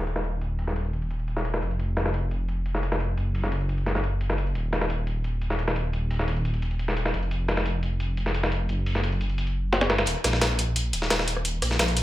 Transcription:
Already playing: D#1
0.07 closed hi-hat
0.16 snare
0.24 closed hi-hat
0.41 closed hi-hat
0.59 open hi-hat
0.67 snare
0.76 closed hi-hat
0.85 closed hi-hat
0.93 closed hi-hat
1.02 closed hi-hat
1.11 closed hi-hat
1.19 closed hi-hat
1.28 closed hi-hat
1.37 snare
1.45 closed hi-hat
1.54 snare
1.62 F1, closed hi-hat
1.71 closed hi-hat
1.80 closed hi-hat
1.97 snare, closed hi-hat
2.06 snare
2.14 closed hi-hat
2.31 closed hi-hat
2.48 closed hi-hat
2.66 closed hi-hat
2.75 snare
2.83 closed hi-hat
2.92 snare
3.00 closed hi-hat
3.17 F#1, closed hi-hat
3.35 open hi-hat
3.43 snare
3.52 closed hi-hat
3.61 closed hi-hat
3.69 closed hi-hat
3.78 closed hi-hat
3.86 snare, closed hi-hat
3.95 snare
4.04 closed hi-hat
4.21 closed hi-hat
4.30 snare
4.38 closed hi-hat
4.47 closed hi-hat
4.55 D#1, closed hi-hat
4.73 snare, closed hi-hat
4.81 snare
4.90 closed hi-hat
5.07 closed hi-hat
5.24 closed hi-hat
5.42 closed hi-hat
5.50 snare
5.59 closed hi-hat
5.68 snare
5.76 closed hi-hat
5.93 closed hi-hat
6.11 open hi-hat
6.19 snare
6.28 closed hi-hat
6.37 closed hi-hat
6.45 closed hi-hat
6.54 closed hi-hat
6.62 closed hi-hat
6.71 closed hi-hat
6.79 closed hi-hat
6.88 snare
6.97 closed hi-hat
7.05 snare
7.14 F1, closed hi-hat
7.23 closed hi-hat
7.31 closed hi-hat
7.48 snare, closed hi-hat
7.57 snare
7.66 closed hi-hat
7.83 closed hi-hat
8.00 closed hi-hat
8.17 closed hi-hat
8.26 snare
8.34 closed hi-hat
8.43 snare
8.52 closed hi-hat
8.69 F#1, closed hi-hat
8.86 open hi-hat
8.95 snare
9.04 closed hi-hat
9.12 closed hi-hat
9.21 closed hi-hat
9.30 closed hi-hat
9.38 closed hi-hat
9.47 closed hi-hat
9.73 snare, closed hi-hat
9.81 snare, closed hi-hat
9.90 snare, closed hi-hat
9.98 snare, closed hi-hat
10.07 D#1, closed hi-hat
10.24 A#1, cross-stick, snare, closed hi-hat
10.33 snare
10.41 snare, closed hi-hat
10.59 closed hi-hat
10.68 A#1
10.76 closed hi-hat
10.93 D#1, closed hi-hat
11.02 snare
11.10 D#1, snare, closed hi-hat
11.19 snare
11.28 closed hi-hat
11.36 cross-stick
11.45 closed hi-hat
11.62 A#1, cross-stick, closed hi-hat, open hi-hat
11.71 snare
11.79 snare, closed hi-hat
11.88 closed hi-hat
11.97 closed hi-hat

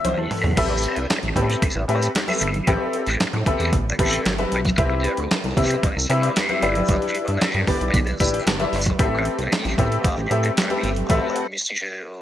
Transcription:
Already playing: D3 C4 E4 F#4
0.04 C2 C5, closed hi-hat, high tom, high conga
0.18 E2 A4
0.31 mid tom, open hi-hat
0.44 E2, floor tom, high conga
0.57 A1 C4 G4 A4 B4 E5, kick, closed hi-hat, crash, muted conga
0.83 closed hi-hat
0.96 C2, closed hi-hat
1.10 snare, closed hi-hat, high conga
1.23 A1, closed hi-hat
1.36 A2 C4 G4 A4 B4 E5, kick, closed hi-hat, low conga
1.50 closed hi-hat
1.62 kick, closed hi-hat, muted conga
1.76 A1
1.88 A2 C4 G4 A4 B4 E5, closed hi-hat
2.02 closed hi-hat
2.15 snare, closed hi-hat, high conga
2.27 C4 G4 A4 B4 E5, closed hi-hat, high conga
2.41 G1, closed hi-hat
2.54 closed hi-hat, high conga
2.67 A1 C4 G4 A4 B4 E5, kick, closed hi-hat, muted conga
2.93 closed hi-hat
3.06 A1, closed hi-hat
3.20 A2, snare, closed hi-hat, high conga
3.33 A2, closed hi-hat
3.46 C4 G4 A4 B4 E5, kick, closed hi-hat, low conga
3.60 E2, closed hi-hat
3.73 A1, kick, closed hi-hat, muted conga, low conga
3.99 A1 C4 G4 A4 B4 E5, kick, closed hi-hat, muted conga, low conga
4.13 closed hi-hat
4.25 G1, snare, closed hi-hat, high conga
4.38 C4 G4 A4 B4 E5, closed hi-hat, high conga
4.52 B1, closed hi-hat
4.65 kick, closed hi-hat, high conga
4.78 C2 C4 E4 G4 B4 E5, kick, closed hi-hat, muted conga
5.04 closed hi-hat
5.17 D2, closed hi-hat
5.31 snare, closed hi-hat, high conga
5.44 C2, closed hi-hat
5.57 C3 C4 E4 G4 B4 E5, kick, closed hi-hat, low conga
5.71 closed hi-hat
5.83 kick, closed hi-hat, muted conga
5.97 C2
6.09 C3 C4 E4 G4 B4 E5, closed hi-hat
6.23 closed hi-hat
6.36 snare, closed hi-hat, high conga
6.49 C4 E4 G4 B4 E5, closed hi-hat, high conga
6.62 G1 D4 E4 G4 B4 E5, closed hi-hat
6.75 closed hi-hat, high conga
6.88 G1, kick, closed hi-hat, muted conga
7.02 closed hi-hat
7.15 closed hi-hat
7.28 G2, closed hi-hat
7.41 G2, snare, closed hi-hat, high conga
7.54 G2, closed hi-hat
7.67 D4 E4 G4 B4 D5, kick, open hi-hat, low conga
7.81 B1, closed hi-hat
7.94 B1, kick, closed hi-hat, muted conga, low conga
8.07 closed hi-hat
8.20 A1 D4 E4 G4 B4 E5, kick, closed hi-hat, muted conga, low conga
8.34 G5, closed hi-hat
8.47 G1 A5, snare, closed hi-hat, high conga
8.59 D4 E4 G4 B4 E5, closed hi-hat, high conga
8.73 G1, open hi-hat
8.86 kick, closed hi-hat, high conga
8.99 A1 A3 C4 G4 A4 B4 E5, kick, closed hi-hat, muted conga
9.25 closed hi-hat
9.39 C2, closed hi-hat
9.52 snare, closed hi-hat, high conga
9.65 A1, closed hi-hat
9.78 A2 C4 G4 A4 B4 E5, kick, closed hi-hat, low conga
9.92 closed hi-hat
10.04 kick, closed hi-hat, muted conga
10.17 A1
10.30 A2 C4 G4 A4 B4 E5, closed hi-hat, muted conga
10.45 closed hi-hat
10.57 snare, closed hi-hat, high conga
10.70 C4 G4 A4 B4 E5, closed hi-hat, high conga
10.83 G1, closed hi-hat
10.96 closed hi-hat, high conga
11.09 A1 C4 G4 A4 B4 E5 F#5, kick, closed hi-hat, muted conga
11.36 closed hi-hat

